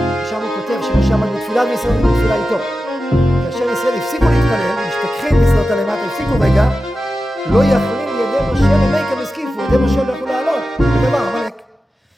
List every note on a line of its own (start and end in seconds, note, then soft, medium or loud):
0.00 0.36 F4 medium
0.00 0.79 G#4 medium
0.00 0.79 C5 medium
0.00 0.41 F5 medium
0.40 0.65 D#4 medium
0.40 0.65 D#5 medium
0.66 0.79 C#4 medium
0.66 0.81 C#5 medium
0.80 1.31 C4 medium
0.80 1.86 D#4 soft
0.80 1.47 G#4 soft
0.80 1.31 C5 medium
0.93 1.16 C2 medium
0.93 1.17 C2 medium
0.93 1.17 C3 medium
0.93 1.17 F3 medium
0.93 1.17 G#3 soft
0.93 1.17 D#4 medium
1.35 1.47 D#4 medium
1.35 1.47 D#5 medium
1.48 2.00 D#4 medium
1.48 1.99 G#4 soft
1.48 1.99 C5 soft
1.48 2.05 D#5 medium
1.82 1.89 G1 soft
1.82 1.90 G1 soft
1.89 1.96 G#1 medium
1.89 1.95 G#1 soft
1.96 2.02 A1 medium
1.96 2.03 A1 medium
2.02 2.26 A#1 medium
2.02 2.26 A#2 medium
2.02 2.26 C3 medium
2.02 2.26 F3 medium
2.02 2.26 A#3 medium
2.02 2.26 F4 medium
2.02 2.54 F4 medium
2.02 3.09 A#4 medium
2.02 2.98 C5 medium
2.02 2.59 F5 medium
2.58 2.83 D#4 medium
2.58 2.86 D#5 medium
2.85 2.98 C#4 medium
2.85 2.98 C#5 medium
2.99 3.49 C4 medium
2.99 4.04 F4 soft
2.99 3.55 C5 medium
3.11 3.35 F1 medium
3.11 3.35 F2 medium
3.11 3.34 C3 medium
3.11 3.35 F3 soft
3.11 3.35 A#3 medium
3.11 3.35 F4 medium
3.54 3.60 A#3 medium
3.54 3.60 A#4 medium
3.67 4.17 F4 medium
3.67 4.17 A#4 medium
3.67 4.17 C5 medium
3.67 4.17 F5 medium
4.21 4.44 A#1 medium
4.21 4.44 A#2 medium
4.21 4.44 C#3 medium
4.21 4.44 F3 medium
4.21 4.44 A#3 medium
4.21 4.44 F4 medium
4.21 4.72 G4 medium
4.21 5.26 A#4 medium
4.21 4.75 C#5 medium
4.21 4.72 G5 loud
4.76 5.27 G#4 medium
4.76 5.30 C#5 medium
4.76 5.30 F5 medium
4.76 5.27 G#5 medium
5.30 5.53 F1 medium
5.30 5.54 F1 medium
5.30 5.54 F2 medium
5.30 5.54 C#3 medium
5.30 5.54 F3 soft
5.30 5.54 A#3 medium
5.30 5.54 F4 medium
5.30 5.82 A#4 medium
5.30 5.85 C#5 medium
5.30 5.85 F5 medium
5.30 5.87 A#5 medium
5.87 6.37 F4 medium
5.87 6.37 A#4 soft
5.87 6.37 C#5 medium
5.87 6.37 F5 medium
6.20 6.25 A1 soft
6.20 6.27 A1 soft
6.26 6.32 A#1 soft
6.26 6.33 A#1 medium
6.33 6.39 B1 medium
6.33 6.40 B1 medium
6.40 6.63 C2 medium
6.40 6.63 C3 medium
6.40 6.63 E3 medium
6.40 6.63 G3 medium
6.40 6.63 C4 soft
6.40 6.63 G4 medium
6.40 6.66 G4 medium
6.40 6.94 C5 medium
6.40 6.67 E5 medium
6.40 6.66 G5 medium
6.68 6.80 E4 medium
6.68 6.81 E5 medium
6.81 6.94 F4 medium
6.81 6.96 F5 medium
6.95 7.33 G4 medium
6.95 7.49 C5 medium
6.95 7.49 E5 medium
6.95 7.37 G5 medium
7.37 7.49 F4 medium
7.37 7.50 F5 medium
7.49 7.72 G1 medium
7.49 7.72 G2 medium
7.49 7.72 E3 medium
7.49 7.72 G3 soft
7.49 7.73 C4 soft
7.49 8.01 E4 medium
7.49 7.73 G4 medium
7.49 8.04 G4 soft
7.49 8.04 C5 medium
7.49 8.01 E5 medium
8.06 8.50 E4 medium
8.06 8.56 G4 soft
8.06 8.56 C5 soft
8.06 8.50 E5 medium
8.39 8.45 E1 soft
8.39 8.46 E2 soft
8.45 8.52 F1 soft
8.45 8.52 F2 soft
8.52 8.58 F#1 medium
8.52 8.59 F#2 medium
8.52 8.59 G4 soft
8.52 8.60 G5 medium
8.59 8.82 G1 medium
8.59 8.82 G2 medium
8.59 8.82 C#3 medium
8.59 8.82 G3 medium
8.59 8.82 A#3 medium
8.59 9.12 F4 medium
8.59 8.82 G4 medium
8.59 9.66 A#4 medium
8.59 9.43 C#5 medium
8.59 9.17 F5 medium
9.16 9.29 D#4 medium
9.16 9.28 D#5 medium
9.44 9.50 C#4 soft
9.44 9.50 C#5 medium
9.58 10.08 C4 medium
9.58 10.24 G4 soft
9.58 10.08 C5 medium
9.69 9.92 C#2 medium
9.69 9.92 C#3 medium
9.69 9.92 G3 medium
9.69 9.92 A#3 medium
9.69 9.92 G4 medium
10.12 10.18 D#4 medium
10.12 10.19 D#5 medium
10.26 10.77 D#4 medium
10.26 10.76 G4 soft
10.26 10.76 A#4 medium
10.26 10.76 D#5 medium
10.79 11.02 A#1 medium
10.79 11.02 A#2 medium
10.79 11.02 C#3 medium
10.79 11.02 F3 medium
10.79 11.02 A#3 medium
10.79 11.02 F4 medium
10.79 11.31 F4 medium
10.79 11.48 A#4 medium
10.79 11.48 C#5 medium
10.79 11.31 F5 medium
11.34 11.40 D#4 medium
11.34 11.41 D#5 medium